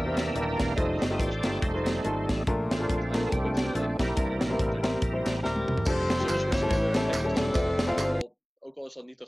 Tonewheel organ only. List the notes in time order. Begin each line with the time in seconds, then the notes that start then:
Already playing: E3 A#3 D4 G4 A#4 E5
0.59 F5
0.75 G3 A3 D#4 A4 C5 D#5
1.19 A4 D5
1.61 G3 A3 D#4 A4 C5
2.71 A3 C4 D4 F4
3.27 A4
3.32 D4 G4
3.75 A3 C4 D4 A4
4.00 E4 G4 A#4
4.17 E3 A#3 D4
5.86 F3 A3 D4 G4
6.70 E3 C#4
7.55 C4 D4 E4 F4